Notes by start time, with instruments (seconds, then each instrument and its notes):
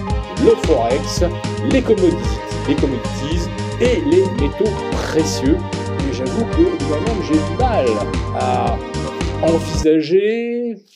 Already playing: string section D#5
0.10 fingered electric bass G#1, violin section C4 G#4, string section G#4 C5 A#5, kick, closed hi-hat
0.23 violin section G#3, closed hi-hat
0.37 fingered electric bass D#2, violin section G#3, open hi-hat
0.50 violin section C4 G#4, closed hi-hat
0.64 fingered electric bass G#1, violin section G#3, kick, snare, closed hi-hat
0.77 violin section G#3, closed hi-hat
0.90 fingered electric bass G#1, violin section C4 G#4, open hi-hat, high conga
1.04 violin section G#3, closed hi-hat
1.17 fingered electric bass G#2, violin section G#3, kick, closed hi-hat
1.31 violin section G#3, closed hi-hat
1.44 fingered electric bass G#2, snare, open hi-hat
1.57 fingered electric bass G#2, closed hi-hat
1.71 fingered electric bass G#1, kick, snare, closed hi-hat
1.84 closed hi-hat, high conga
1.97 fingered electric bass G#1, open hi-hat
2.11 closed hi-hat, high conga
2.24 fingered electric bass G#1, violin section G4 A#4, string section D5, kick, closed hi-hat
2.38 violin section D#4, closed hi-hat
2.51 fingered electric bass G#1, violin section D#4, open hi-hat
2.65 violin section G4 A#4, closed hi-hat
2.78 fingered electric bass G#1, violin section D#4, kick, snare, closed hi-hat
2.91 violin section D#4, closed hi-hat
3.05 fingered electric bass G#1, violin section G#4 C5, open hi-hat, high conga
3.18 violin section D#4, closed hi-hat
3.32 fingered electric bass G#1, violin section D#4, kick, closed hi-hat
3.45 violin section D#4, closed hi-hat, high conga
3.58 fingered electric bass G#2, open hi-hat
3.72 fingered electric bass G#1, closed hi-hat
3.85 kick, snare, closed hi-hat
3.99 closed hi-hat
4.12 fingered electric bass G#2, open hi-hat
4.25 closed hi-hat, high conga
4.39 fingered electric bass G1, violin section G4 A#4, string section G4 A#4 D5, kick, closed hi-hat
4.52 violin section D4, closed hi-hat
4.65 fingered electric bass D2, analog polysynth G2 G3 A#3 D4 G4, violin section D4, open hi-hat
4.79 violin section G4 A#4, closed hi-hat
4.92 fingered electric bass G1, violin section D4, kick, snare, closed hi-hat
5.06 violin section D4, closed hi-hat
5.19 fingered electric bass G1, analog polysynth G2 G3 A#3 D4 G4, violin section G4 A#4, open hi-hat, high conga
5.32 analog polysynth G2 G3 A#3 D4 G4, violin section D4, closed hi-hat
5.46 fingered electric bass G2, violin section D4, kick, closed hi-hat
5.59 violin section D4, closed hi-hat
5.73 analog polysynth G2 G3 A#3 D4 G4, fingered electric bass G2, snare, open hi-hat
5.86 fingered electric bass G2, closed hi-hat
5.99 fingered electric bass G1, kick, snare, closed hi-hat
6.13 closed hi-hat, high conga
6.26 fingered electric bass G1, analog polysynth G2 G3 A#3 D4 G4, open hi-hat
6.40 closed hi-hat, high conga
6.53 fingered electric bass G1, violin section A#4 D5, string section C6, kick, closed hi-hat
6.66 violin section G4, closed hi-hat
6.80 fingered electric bass G1, analog polysynth G2 G3 A#3 D4 G4, violin section G4, open hi-hat
6.93 violin section A#4 D5, closed hi-hat
7.06 fingered electric bass G1, violin section G4, kick, snare, closed hi-hat
7.20 violin section G4, closed hi-hat
7.33 fingered electric bass G1, analog polysynth G2 G3 A#3 D4 G4, violin section A#4 D5, open hi-hat, high conga
7.47 analog polysynth G2 G3 A#3 D4, violin section G4, closed hi-hat
7.60 fingered electric bass G1, violin section G4, kick, closed hi-hat
7.73 violin section G4, closed hi-hat, high conga
7.87 fingered electric bass G2, analog polysynth G2 G3 A#3 D4 G4, open hi-hat
8.00 fingered electric bass G1, closed hi-hat
8.14 fingered electric bass G1, kick, snare, closed hi-hat
8.27 closed hi-hat
8.40 analog polysynth G2 A#3 C4 D#4 G4, fingered electric bass G2, open hi-hat
8.54 closed hi-hat, high conga
8.67 fingered electric bass G1, violin section D#4 C5, string section C5 D#5 A#5, kick, closed hi-hat
8.80 violin section D#4, closed hi-hat
8.94 fingered electric bass D2, analog polysynth G2 A#3 C4 D#4 G4, violin section D#4, open hi-hat
9.07 violin section D#4 C5, closed hi-hat
9.21 fingered electric bass G1, violin section D#4, kick, snare, closed hi-hat
9.34 violin section D#4, closed hi-hat
9.47 fingered electric bass G1, analog polysynth G2 A#3 C4 D#4 G4, violin section D#4 C5, open hi-hat, high conga
9.61 analog polysynth G2 A#3 C4 D#4 G4, violin section D#4, closed hi-hat
9.74 fingered electric bass G2, violin section D#4, kick, closed hi-hat